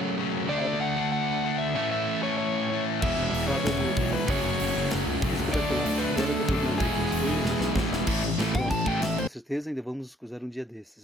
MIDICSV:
0, 0, Header, 1, 6, 480
1, 0, Start_track
1, 0, Tempo, 315956
1, 746, Time_signature, 4, 2, 24, 8
1, 14089, End_track
2, 0, Start_track
2, 0, Title_t, "Overdriven electric guitar"
2, 0, Program_c, 0, 29
2, 745, Note_on_c, 0, 74, 99
2, 1222, Note_off_c, 0, 74, 0
2, 1228, Note_on_c, 0, 78, 105
2, 1675, Note_off_c, 0, 78, 0
2, 1702, Note_on_c, 0, 78, 102
2, 2400, Note_off_c, 0, 78, 0
2, 2406, Note_on_c, 0, 76, 92
2, 2888, Note_off_c, 0, 76, 0
2, 2906, Note_on_c, 0, 76, 97
2, 3380, Note_off_c, 0, 76, 0
2, 3386, Note_on_c, 0, 73, 88
2, 3588, Note_off_c, 0, 73, 0
2, 3606, Note_on_c, 0, 73, 93
2, 4288, Note_off_c, 0, 73, 0
2, 4590, Note_on_c, 0, 76, 91
2, 5277, Note_off_c, 0, 76, 0
2, 5283, Note_on_c, 0, 73, 98
2, 6270, Note_on_c, 0, 71, 81
2, 6286, Note_off_c, 0, 73, 0
2, 6518, Note_off_c, 0, 71, 0
2, 6533, Note_on_c, 0, 73, 75
2, 7420, Note_off_c, 0, 73, 0
2, 8402, Note_on_c, 0, 74, 96
2, 9085, Note_on_c, 0, 71, 87
2, 9156, Note_off_c, 0, 74, 0
2, 9353, Note_off_c, 0, 71, 0
2, 9353, Note_on_c, 0, 69, 94
2, 10089, Note_off_c, 0, 69, 0
2, 10298, Note_on_c, 0, 68, 80
2, 11700, Note_off_c, 0, 68, 0
2, 12991, Note_on_c, 0, 79, 102
2, 13215, Note_off_c, 0, 79, 0
2, 13221, Note_on_c, 0, 81, 79
2, 13485, Note_off_c, 0, 81, 0
2, 13485, Note_on_c, 0, 79, 85
2, 13710, Note_off_c, 0, 79, 0
2, 13710, Note_on_c, 0, 76, 90
2, 13941, Note_off_c, 0, 76, 0
2, 13950, Note_on_c, 0, 72, 81
2, 14089, Note_off_c, 0, 72, 0
2, 14089, End_track
3, 0, Start_track
3, 0, Title_t, "Distorted electric guitar"
3, 0, Program_c, 1, 30
3, 0, Note_on_c, 1, 54, 95
3, 0, Note_on_c, 1, 57, 90
3, 0, Note_on_c, 1, 61, 100
3, 0, Note_on_c, 1, 66, 115
3, 718, Note_off_c, 1, 54, 0
3, 729, Note_off_c, 1, 61, 0
3, 736, Note_off_c, 1, 66, 0
3, 742, Note_off_c, 1, 57, 0
3, 767, Note_on_c, 1, 66, 102
3, 2666, Note_off_c, 1, 66, 0
3, 2666, Note_on_c, 1, 61, 103
3, 2681, Note_on_c, 1, 64, 98
3, 4575, Note_off_c, 1, 61, 0
3, 4582, Note_off_c, 1, 64, 0
3, 4588, Note_on_c, 1, 56, 95
3, 4601, Note_on_c, 1, 59, 91
3, 4611, Note_on_c, 1, 64, 99
3, 6483, Note_off_c, 1, 56, 0
3, 6486, Note_off_c, 1, 59, 0
3, 6492, Note_on_c, 1, 57, 92
3, 6495, Note_off_c, 1, 64, 0
3, 6501, Note_on_c, 1, 61, 112
3, 8399, Note_off_c, 1, 57, 0
3, 8409, Note_off_c, 1, 61, 0
3, 8413, Note_on_c, 1, 54, 93
3, 10324, Note_off_c, 1, 54, 0
3, 10330, Note_on_c, 1, 56, 105
3, 10346, Note_on_c, 1, 59, 109
3, 10353, Note_on_c, 1, 64, 107
3, 12242, Note_off_c, 1, 56, 0
3, 12250, Note_off_c, 1, 59, 0
3, 12254, Note_off_c, 1, 64, 0
3, 13172, Note_on_c, 1, 45, 70
3, 13181, Note_on_c, 1, 52, 85
3, 13414, Note_off_c, 1, 45, 0
3, 13419, Note_off_c, 1, 52, 0
3, 14089, End_track
4, 0, Start_track
4, 0, Title_t, "Distorted electric guitar"
4, 0, Program_c, 2, 30
4, 0, Note_on_c, 2, 42, 72
4, 0, Note_on_c, 2, 49, 72
4, 0, Note_on_c, 2, 54, 87
4, 238, Note_off_c, 2, 42, 0
4, 242, Note_off_c, 2, 54, 0
4, 253, Note_off_c, 2, 49, 0
4, 256, Note_on_c, 2, 42, 78
4, 275, Note_on_c, 2, 49, 81
4, 295, Note_on_c, 2, 54, 86
4, 718, Note_off_c, 2, 49, 0
4, 724, Note_on_c, 2, 50, 85
4, 727, Note_off_c, 2, 42, 0
4, 738, Note_off_c, 2, 54, 0
4, 744, Note_on_c, 2, 57, 90
4, 767, Note_on_c, 2, 62, 102
4, 1442, Note_off_c, 2, 50, 0
4, 1445, Note_off_c, 2, 62, 0
4, 1463, Note_on_c, 2, 62, 91
4, 1471, Note_off_c, 2, 57, 0
4, 1477, Note_on_c, 2, 57, 81
4, 1506, Note_on_c, 2, 50, 70
4, 2160, Note_off_c, 2, 50, 0
4, 2172, Note_off_c, 2, 62, 0
4, 2179, Note_off_c, 2, 57, 0
4, 2179, Note_on_c, 2, 50, 72
4, 2195, Note_on_c, 2, 57, 91
4, 2219, Note_on_c, 2, 62, 85
4, 2644, Note_off_c, 2, 50, 0
4, 2651, Note_on_c, 2, 45, 86
4, 2658, Note_off_c, 2, 57, 0
4, 2670, Note_off_c, 2, 62, 0
4, 2672, Note_on_c, 2, 52, 89
4, 2690, Note_on_c, 2, 57, 108
4, 3359, Note_off_c, 2, 57, 0
4, 3367, Note_off_c, 2, 45, 0
4, 3377, Note_on_c, 2, 57, 76
4, 3392, Note_off_c, 2, 52, 0
4, 3398, Note_on_c, 2, 52, 75
4, 3414, Note_on_c, 2, 45, 68
4, 4090, Note_off_c, 2, 57, 0
4, 4092, Note_off_c, 2, 45, 0
4, 4100, Note_off_c, 2, 52, 0
4, 4110, Note_on_c, 2, 45, 68
4, 4133, Note_on_c, 2, 52, 72
4, 4143, Note_on_c, 2, 57, 91
4, 4576, Note_off_c, 2, 45, 0
4, 4583, Note_on_c, 2, 40, 85
4, 4588, Note_off_c, 2, 52, 0
4, 4593, Note_off_c, 2, 57, 0
4, 4599, Note_on_c, 2, 47, 92
4, 4622, Note_on_c, 2, 52, 100
4, 5290, Note_off_c, 2, 52, 0
4, 5293, Note_off_c, 2, 40, 0
4, 5301, Note_off_c, 2, 47, 0
4, 5308, Note_on_c, 2, 52, 93
4, 5332, Note_on_c, 2, 47, 82
4, 5347, Note_on_c, 2, 40, 67
4, 6013, Note_off_c, 2, 40, 0
4, 6015, Note_off_c, 2, 52, 0
4, 6027, Note_off_c, 2, 47, 0
4, 6031, Note_on_c, 2, 40, 85
4, 6056, Note_on_c, 2, 47, 73
4, 6064, Note_on_c, 2, 52, 80
4, 6491, Note_off_c, 2, 40, 0
4, 6497, Note_on_c, 2, 42, 97
4, 6509, Note_off_c, 2, 47, 0
4, 6513, Note_off_c, 2, 52, 0
4, 6526, Note_on_c, 2, 49, 95
4, 6537, Note_on_c, 2, 54, 103
4, 7209, Note_off_c, 2, 42, 0
4, 7212, Note_off_c, 2, 54, 0
4, 7218, Note_off_c, 2, 49, 0
4, 7218, Note_on_c, 2, 54, 96
4, 7236, Note_on_c, 2, 49, 77
4, 7254, Note_on_c, 2, 42, 70
4, 7910, Note_off_c, 2, 42, 0
4, 7928, Note_on_c, 2, 42, 73
4, 7929, Note_off_c, 2, 54, 0
4, 7933, Note_off_c, 2, 49, 0
4, 7951, Note_on_c, 2, 49, 76
4, 7964, Note_on_c, 2, 54, 82
4, 8381, Note_off_c, 2, 49, 0
4, 8387, Note_on_c, 2, 50, 91
4, 8399, Note_off_c, 2, 54, 0
4, 8403, Note_off_c, 2, 42, 0
4, 8405, Note_on_c, 2, 57, 86
4, 8425, Note_on_c, 2, 62, 93
4, 9090, Note_off_c, 2, 62, 0
4, 9107, Note_off_c, 2, 57, 0
4, 9108, Note_on_c, 2, 62, 85
4, 9112, Note_off_c, 2, 50, 0
4, 9126, Note_on_c, 2, 57, 78
4, 9137, Note_on_c, 2, 50, 69
4, 9813, Note_off_c, 2, 50, 0
4, 9832, Note_on_c, 2, 50, 71
4, 9833, Note_off_c, 2, 62, 0
4, 9837, Note_off_c, 2, 57, 0
4, 9855, Note_on_c, 2, 57, 82
4, 9877, Note_on_c, 2, 62, 82
4, 10311, Note_on_c, 2, 40, 86
4, 10314, Note_off_c, 2, 50, 0
4, 10326, Note_off_c, 2, 57, 0
4, 10334, Note_on_c, 2, 47, 87
4, 10337, Note_off_c, 2, 62, 0
4, 10349, Note_on_c, 2, 52, 84
4, 11013, Note_off_c, 2, 52, 0
4, 11032, Note_on_c, 2, 52, 95
4, 11033, Note_off_c, 2, 40, 0
4, 11033, Note_off_c, 2, 47, 0
4, 11052, Note_on_c, 2, 47, 71
4, 11064, Note_on_c, 2, 40, 59
4, 11753, Note_off_c, 2, 40, 0
4, 11754, Note_off_c, 2, 52, 0
4, 11764, Note_off_c, 2, 47, 0
4, 11772, Note_on_c, 2, 40, 73
4, 11789, Note_on_c, 2, 47, 79
4, 11813, Note_on_c, 2, 52, 79
4, 12244, Note_off_c, 2, 40, 0
4, 12252, Note_off_c, 2, 47, 0
4, 12257, Note_off_c, 2, 52, 0
4, 12265, Note_on_c, 2, 45, 81
4, 12275, Note_on_c, 2, 52, 85
4, 12280, Note_on_c, 2, 57, 88
4, 12490, Note_off_c, 2, 45, 0
4, 12496, Note_off_c, 2, 52, 0
4, 12498, Note_off_c, 2, 57, 0
4, 12510, Note_on_c, 2, 45, 67
4, 12518, Note_on_c, 2, 52, 80
4, 12717, Note_off_c, 2, 45, 0
4, 12720, Note_off_c, 2, 52, 0
4, 12735, Note_on_c, 2, 45, 91
4, 12738, Note_on_c, 2, 52, 91
4, 12749, Note_on_c, 2, 57, 94
4, 12966, Note_off_c, 2, 45, 0
4, 12967, Note_off_c, 2, 52, 0
4, 12973, Note_off_c, 2, 57, 0
4, 12994, Note_on_c, 2, 52, 82
4, 12999, Note_on_c, 2, 45, 77
4, 13205, Note_off_c, 2, 52, 0
4, 13208, Note_off_c, 2, 45, 0
4, 13240, Note_on_c, 2, 45, 80
4, 13248, Note_on_c, 2, 52, 90
4, 13448, Note_off_c, 2, 45, 0
4, 13453, Note_off_c, 2, 52, 0
4, 13475, Note_on_c, 2, 52, 101
4, 13477, Note_on_c, 2, 45, 91
4, 13488, Note_on_c, 2, 57, 112
4, 13689, Note_off_c, 2, 52, 0
4, 13691, Note_off_c, 2, 45, 0
4, 13702, Note_off_c, 2, 57, 0
4, 13707, Note_on_c, 2, 52, 83
4, 13709, Note_on_c, 2, 45, 72
4, 13922, Note_off_c, 2, 52, 0
4, 13923, Note_off_c, 2, 45, 0
4, 13950, Note_on_c, 2, 45, 78
4, 13952, Note_on_c, 2, 52, 79
4, 14089, Note_off_c, 2, 45, 0
4, 14089, Note_off_c, 2, 52, 0
4, 14089, End_track
5, 0, Start_track
5, 0, Title_t, "Picked electric bass"
5, 0, Program_c, 3, 34
5, 4597, Note_on_c, 3, 28, 83
5, 4742, Note_off_c, 3, 28, 0
5, 4821, Note_on_c, 3, 28, 81
5, 4972, Note_off_c, 3, 28, 0
5, 5057, Note_on_c, 3, 28, 93
5, 5355, Note_off_c, 3, 28, 0
5, 5543, Note_on_c, 3, 28, 82
5, 5840, Note_off_c, 3, 28, 0
5, 6030, Note_on_c, 3, 35, 94
5, 6325, Note_off_c, 3, 35, 0
5, 6504, Note_on_c, 3, 30, 97
5, 6653, Note_off_c, 3, 30, 0
5, 6745, Note_on_c, 3, 30, 80
5, 6894, Note_off_c, 3, 30, 0
5, 7004, Note_on_c, 3, 30, 100
5, 7147, Note_off_c, 3, 30, 0
5, 7229, Note_on_c, 3, 30, 94
5, 7376, Note_off_c, 3, 30, 0
5, 7494, Note_on_c, 3, 30, 93
5, 7634, Note_off_c, 3, 30, 0
5, 7694, Note_on_c, 3, 37, 84
5, 7845, Note_off_c, 3, 37, 0
5, 7922, Note_on_c, 3, 35, 94
5, 8078, Note_off_c, 3, 35, 0
5, 8186, Note_on_c, 3, 37, 96
5, 8334, Note_off_c, 3, 37, 0
5, 8405, Note_on_c, 3, 38, 95
5, 8559, Note_off_c, 3, 38, 0
5, 8664, Note_on_c, 3, 38, 93
5, 8812, Note_off_c, 3, 38, 0
5, 8893, Note_on_c, 3, 38, 97
5, 9192, Note_off_c, 3, 38, 0
5, 9360, Note_on_c, 3, 38, 94
5, 9662, Note_off_c, 3, 38, 0
5, 9850, Note_on_c, 3, 42, 95
5, 10328, Note_on_c, 3, 28, 88
5, 10351, Note_off_c, 3, 42, 0
5, 10481, Note_off_c, 3, 28, 0
5, 10589, Note_on_c, 3, 28, 88
5, 10735, Note_off_c, 3, 28, 0
5, 10819, Note_on_c, 3, 28, 98
5, 10968, Note_off_c, 3, 28, 0
5, 11059, Note_on_c, 3, 28, 99
5, 11208, Note_off_c, 3, 28, 0
5, 11284, Note_on_c, 3, 28, 88
5, 11437, Note_off_c, 3, 28, 0
5, 11538, Note_on_c, 3, 35, 85
5, 11687, Note_off_c, 3, 35, 0
5, 11773, Note_on_c, 3, 33, 89
5, 11924, Note_off_c, 3, 33, 0
5, 12017, Note_on_c, 3, 28, 101
5, 12167, Note_off_c, 3, 28, 0
5, 12254, Note_on_c, 3, 33, 92
5, 12674, Note_off_c, 3, 33, 0
5, 12727, Note_on_c, 3, 33, 88
5, 12943, Note_off_c, 3, 33, 0
5, 12973, Note_on_c, 3, 33, 99
5, 13186, Note_off_c, 3, 33, 0
5, 13231, Note_on_c, 3, 33, 82
5, 13436, Note_off_c, 3, 33, 0
5, 13457, Note_on_c, 3, 33, 92
5, 13668, Note_off_c, 3, 33, 0
5, 13686, Note_on_c, 3, 33, 93
5, 14089, Note_off_c, 3, 33, 0
5, 14089, End_track
6, 0, Start_track
6, 0, Title_t, "Drums"
6, 4593, Note_on_c, 9, 36, 102
6, 4600, Note_on_c, 9, 49, 90
6, 4745, Note_off_c, 9, 36, 0
6, 4752, Note_off_c, 9, 49, 0
6, 5081, Note_on_c, 9, 46, 57
6, 5233, Note_off_c, 9, 46, 0
6, 5554, Note_on_c, 9, 46, 58
6, 5571, Note_on_c, 9, 38, 110
6, 5706, Note_off_c, 9, 46, 0
6, 5723, Note_off_c, 9, 38, 0
6, 6024, Note_on_c, 9, 46, 65
6, 6028, Note_on_c, 9, 36, 99
6, 6176, Note_off_c, 9, 46, 0
6, 6180, Note_off_c, 9, 36, 0
6, 6502, Note_on_c, 9, 46, 66
6, 6506, Note_on_c, 9, 36, 113
6, 6654, Note_off_c, 9, 46, 0
6, 6658, Note_off_c, 9, 36, 0
6, 6985, Note_on_c, 9, 46, 63
6, 7137, Note_off_c, 9, 46, 0
6, 7450, Note_on_c, 9, 46, 59
6, 7467, Note_on_c, 9, 38, 115
6, 7602, Note_off_c, 9, 46, 0
6, 7618, Note_off_c, 9, 38, 0
6, 7932, Note_on_c, 9, 46, 68
6, 7934, Note_on_c, 9, 36, 94
6, 8084, Note_off_c, 9, 46, 0
6, 8086, Note_off_c, 9, 36, 0
6, 8413, Note_on_c, 9, 46, 65
6, 8414, Note_on_c, 9, 36, 126
6, 8565, Note_off_c, 9, 46, 0
6, 8566, Note_off_c, 9, 36, 0
6, 8897, Note_on_c, 9, 46, 59
6, 9049, Note_off_c, 9, 46, 0
6, 9377, Note_on_c, 9, 46, 56
6, 9394, Note_on_c, 9, 38, 106
6, 9529, Note_off_c, 9, 46, 0
6, 9546, Note_off_c, 9, 38, 0
6, 9849, Note_on_c, 9, 46, 62
6, 9853, Note_on_c, 9, 36, 103
6, 10001, Note_off_c, 9, 46, 0
6, 10005, Note_off_c, 9, 36, 0
6, 10336, Note_on_c, 9, 36, 107
6, 10338, Note_on_c, 9, 46, 59
6, 10488, Note_off_c, 9, 36, 0
6, 10490, Note_off_c, 9, 46, 0
6, 10816, Note_on_c, 9, 46, 61
6, 10968, Note_off_c, 9, 46, 0
6, 11327, Note_on_c, 9, 38, 62
6, 11479, Note_off_c, 9, 38, 0
6, 11559, Note_on_c, 9, 38, 59
6, 11711, Note_off_c, 9, 38, 0
6, 11782, Note_on_c, 9, 36, 92
6, 11804, Note_on_c, 9, 38, 106
6, 11934, Note_off_c, 9, 36, 0
6, 11956, Note_off_c, 9, 38, 0
6, 12044, Note_on_c, 9, 38, 95
6, 12196, Note_off_c, 9, 38, 0
6, 12258, Note_on_c, 9, 49, 124
6, 12258, Note_on_c, 9, 57, 83
6, 12263, Note_on_c, 9, 36, 108
6, 12410, Note_off_c, 9, 49, 0
6, 12410, Note_off_c, 9, 57, 0
6, 12415, Note_off_c, 9, 36, 0
6, 12508, Note_on_c, 9, 57, 53
6, 12659, Note_off_c, 9, 57, 0
6, 12750, Note_on_c, 9, 57, 74
6, 12767, Note_on_c, 9, 38, 109
6, 12902, Note_off_c, 9, 57, 0
6, 12919, Note_off_c, 9, 38, 0
6, 12986, Note_on_c, 9, 36, 93
6, 12993, Note_on_c, 9, 57, 61
6, 13138, Note_off_c, 9, 36, 0
6, 13145, Note_off_c, 9, 57, 0
6, 13228, Note_on_c, 9, 36, 92
6, 13239, Note_on_c, 9, 57, 78
6, 13380, Note_off_c, 9, 36, 0
6, 13391, Note_off_c, 9, 57, 0
6, 13462, Note_on_c, 9, 36, 79
6, 13467, Note_on_c, 9, 57, 55
6, 13614, Note_off_c, 9, 36, 0
6, 13619, Note_off_c, 9, 57, 0
6, 13702, Note_on_c, 9, 57, 89
6, 13719, Note_on_c, 9, 38, 120
6, 13854, Note_off_c, 9, 57, 0
6, 13870, Note_off_c, 9, 38, 0
6, 13949, Note_on_c, 9, 57, 59
6, 14089, Note_off_c, 9, 57, 0
6, 14089, End_track
0, 0, End_of_file